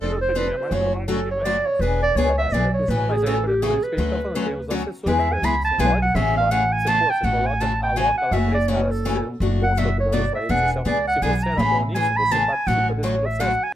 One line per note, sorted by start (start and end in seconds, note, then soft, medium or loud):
0.00 0.50 F1 medium
0.00 0.10 C4 medium
0.00 0.10 D4 medium
0.00 0.10 A4 medium
0.00 0.21 A4 medium
0.21 0.39 C5 medium
0.35 0.46 F3 medium
0.35 0.46 C4 medium
0.35 0.47 D4 medium
0.35 0.47 A4 loud
0.35 0.59 B4 medium
0.58 0.75 C5 medium
0.71 1.58 F#1 medium
0.71 0.92 D3 medium
0.71 0.92 F#3 medium
0.71 0.92 A3 medium
0.71 0.92 C#4 medium
0.71 0.92 F#4 medium
0.71 0.94 C#5 medium
0.95 1.09 E4 soft
1.08 1.19 D3 medium
1.08 1.19 F#3 medium
1.08 1.19 A3 medium
1.08 1.19 C#4 medium
1.08 1.19 F#4 medium
1.08 1.30 A4 medium
1.31 1.46 C#5 medium
1.44 1.56 D3 medium
1.44 1.56 F#3 medium
1.44 1.56 A3 medium
1.44 1.56 C#4 medium
1.44 1.56 F#4 loud
1.44 1.68 D5 loud
1.66 1.82 C#5 medium
1.79 2.09 E1 medium
1.79 2.02 E3 medium
1.79 2.02 B3 medium
1.79 2.02 D4 medium
1.79 2.02 G#4 medium
1.79 2.02 B4 medium
2.03 2.18 D5 loud
2.15 2.47 C#2 medium
2.15 2.28 E3 medium
2.15 2.28 B3 medium
2.15 2.28 D4 medium
2.15 2.28 G#4 loud
2.15 2.37 C#5 medium
2.38 2.55 E5 loud
2.52 2.83 B1 medium
2.52 2.64 E3 medium
2.52 2.64 B3 medium
2.52 2.64 D4 medium
2.52 2.65 G#4 medium
2.52 2.73 D5 medium
2.73 2.91 C#5 medium
2.88 3.75 A1 medium
2.88 3.10 C#3 medium
2.88 3.10 E3 medium
2.88 3.10 A3 medium
2.88 3.10 C#4 medium
2.88 3.11 F#4 medium
2.88 3.10 B4 medium
3.10 3.27 G#4 medium
3.25 3.37 C#3 medium
3.25 3.37 E3 medium
3.25 3.37 A3 medium
3.25 3.37 C#4 medium
3.25 3.37 F#4 medium
3.25 3.46 A4 medium
3.47 3.63 G4 medium
3.62 3.73 C#3 medium
3.62 3.73 E3 medium
3.62 3.73 A3 medium
3.62 3.73 C#4 medium
3.62 3.73 F#4 loud
3.62 3.85 G#4 medium
3.83 4.70 B4 medium
3.97 4.84 D2 medium
3.97 4.18 D3 medium
3.97 4.18 F#3 medium
3.97 4.19 A3 medium
3.97 4.19 C#4 medium
3.97 4.19 F#4 medium
4.35 4.45 D3 medium
4.35 4.46 F#3 medium
4.35 4.46 A3 medium
4.35 4.46 C#4 medium
4.35 4.46 F#4 medium
4.70 4.81 D3 medium
4.70 4.81 F#3 medium
4.70 4.81 A3 medium
4.70 4.81 C#4 loud
4.70 4.82 F#4 medium
5.06 5.35 E2 medium
5.06 5.27 E3 medium
5.06 5.27 G#3 medium
5.06 5.27 B3 medium
5.06 5.27 E4 medium
5.06 5.27 G#4 medium
5.06 5.21 B4 medium
5.20 5.34 E5 medium
5.32 5.46 G#5 loud
5.42 5.73 C#2 medium
5.42 5.54 E3 medium
5.42 5.54 G#3 medium
5.42 5.54 B3 loud
5.42 5.54 E4 medium
5.42 5.54 G#4 medium
5.42 5.64 B5 loud
5.65 5.82 A5 loud
5.78 6.09 B1 medium
5.78 5.90 E3 medium
5.78 5.90 G#3 medium
5.78 5.90 B3 medium
5.78 5.90 E4 loud
5.78 5.90 G#4 loud
5.78 6.01 G#5 loud
6.02 6.17 F#5 medium
6.15 7.02 A1 medium
6.15 6.36 C#3 medium
6.15 6.36 E3 medium
6.15 6.36 A3 medium
6.15 6.36 C#4 medium
6.15 6.36 G#4 medium
6.15 6.36 E5 medium
6.37 6.53 F5 loud
6.51 6.62 C#3 medium
6.51 6.62 E3 loud
6.51 6.62 A3 medium
6.51 6.62 C#4 medium
6.51 6.62 G#4 loud
6.51 6.74 F#5 medium
6.72 6.90 G#5 loud
6.87 6.98 C#3 medium
6.87 6.98 E3 medium
6.87 6.98 A3 loud
6.87 6.98 C#4 medium
6.87 6.98 G#4 medium
6.87 7.11 A5 loud
7.10 7.26 G5 loud
7.23 8.10 A1 medium
7.23 7.44 C#3 medium
7.23 7.44 E3 medium
7.23 7.44 A3 medium
7.23 7.44 C#4 medium
7.23 7.44 F#4 medium
7.23 7.48 F#5 medium
7.46 7.63 G#5 medium
7.60 7.71 C#3 medium
7.60 7.71 E3 medium
7.60 7.71 A3 medium
7.60 7.71 C#4 medium
7.60 7.71 F#4 medium
7.60 7.82 A5 medium
7.83 7.98 G5 medium
7.96 8.07 C#3 medium
7.96 8.07 E3 medium
7.96 8.07 A3 medium
7.96 8.07 C#4 loud
7.96 8.08 F#4 medium
7.96 8.17 G#5 medium
8.18 8.35 F#5 medium
8.31 9.19 F#1 medium
8.31 8.53 C#3 medium
8.31 8.53 E3 medium
8.31 8.53 A3 medium
8.31 8.53 C#4 medium
8.31 8.53 F#4 medium
8.31 8.54 E5 medium
8.54 8.70 D5 medium
8.68 8.79 C#3 medium
8.68 8.79 E3 medium
8.68 8.79 A3 medium
8.68 8.79 C#4 medium
8.68 8.80 F#4 loud
8.68 8.92 C#5 medium
8.91 9.27 A4 medium
9.05 9.16 C#3 medium
9.05 9.16 E3 medium
9.05 9.16 A3 medium
9.05 9.16 C#4 loud
9.05 9.16 F#4 medium
9.40 10.28 F#1 medium
9.40 9.62 B2 medium
9.40 9.62 F#3 medium
9.40 9.62 A3 medium
9.40 9.62 D4 medium
9.40 9.62 F#4 medium
9.63 9.80 F#5 loud
9.77 9.88 B2 medium
9.77 9.88 F#3 medium
9.77 9.88 A3 medium
9.77 9.88 D4 medium
9.77 9.88 F#4 medium
9.77 9.99 E5 medium
10.00 10.15 C#5 medium
10.12 10.24 B2 medium
10.12 10.24 F#3 loud
10.12 10.24 A3 medium
10.12 10.24 D4 medium
10.12 10.24 F#4 medium
10.12 10.35 D5 medium
10.35 10.52 E5 medium
10.49 10.79 E1 medium
10.49 10.70 E3 medium
10.49 10.70 B3 medium
10.49 10.70 D4 medium
10.49 10.70 G#4 medium
10.49 10.72 F#5 loud
10.72 10.88 B4 medium
10.85 11.16 C#2 medium
10.85 10.96 E3 medium
10.85 10.97 B3 medium
10.85 10.97 D4 medium
10.85 10.97 G#4 medium
10.85 11.07 D5 medium
11.07 11.24 F#5 loud
11.22 11.53 B1 medium
11.22 11.33 E3 medium
11.22 11.33 B3 medium
11.22 11.33 D4 medium
11.22 11.34 G#4 medium
11.22 11.45 G#5 medium
11.43 11.59 A#5 medium
11.57 12.45 A1 medium
11.57 11.79 C#3 medium
11.57 11.79 E3 medium
11.57 11.79 A3 medium
11.57 11.80 C#4 medium
11.57 11.80 G#4 medium
11.57 11.80 B5 loud
11.80 11.96 E5 medium
11.94 12.06 C#3 medium
11.94 12.06 E3 medium
11.94 12.06 A3 medium
11.94 12.06 C#4 medium
11.94 12.06 G#4 medium
11.94 12.18 G#5 loud
12.17 12.33 B5 loud
12.31 12.42 C#3 medium
12.31 12.42 E3 medium
12.31 12.42 A3 medium
12.31 12.42 C#4 medium
12.31 12.42 G#4 medium
12.31 12.54 A5 loud
12.53 12.68 G#5 medium
12.67 13.54 A1 medium
12.67 12.88 D3 medium
12.67 12.88 F#3 medium
12.67 12.88 A3 medium
12.67 12.88 C#4 medium
12.67 12.89 F#4 medium
12.67 12.89 F#5 medium
12.90 13.05 A4 medium
13.03 13.14 D3 medium
13.03 13.14 F#3 medium
13.03 13.14 A3 medium
13.03 13.14 C#4 medium
13.03 13.14 F#4 medium
13.03 13.27 C#5 medium
13.26 13.42 E5 loud
13.40 13.51 D3 medium
13.40 13.51 F#3 medium
13.40 13.51 A3 medium
13.40 13.51 C#4 medium
13.40 13.51 F#4 loud
13.40 13.65 F#5 medium
13.63 13.72 G#5 loud